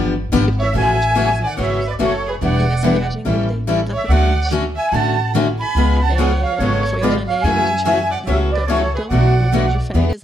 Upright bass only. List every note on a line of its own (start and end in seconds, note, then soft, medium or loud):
0.00 0.31 G1 medium
0.33 0.73 G#1 loud
0.74 1.41 A1 medium
1.58 1.94 G#1 medium
2.00 2.35 F#1 medium
2.42 3.09 E1 medium
3.25 3.92 A1 medium
4.08 4.76 D2 medium
4.92 5.59 A1 medium
5.75 6.43 C#2 medium
6.59 7.26 G#1 medium
7.44 8.11 F#2 medium
8.27 8.94 C#2 medium
9.10 9.77 B1 medium
9.94 10.13 E2 medium